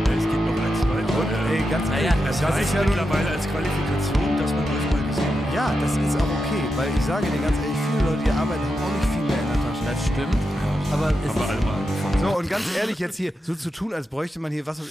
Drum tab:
CC |x---x---x---x---|x---x---x---x---|x---x---x---x---|x---------------|
HH |----------------|----------------|----------------|----o---o---o---|
SD |--------o-------|--------o-------|-----o--o-------|--------o-------|
BD |o-----o---------|o-----o---------|o-----o---------|o-----o---o---o-|

CC |----------------|----------------|
HH |o---o---o---o---|o---o---o---o---|
SD |--------o-------|--------o-------|
BD |o-----o---o---o-|o-----o---o---o-|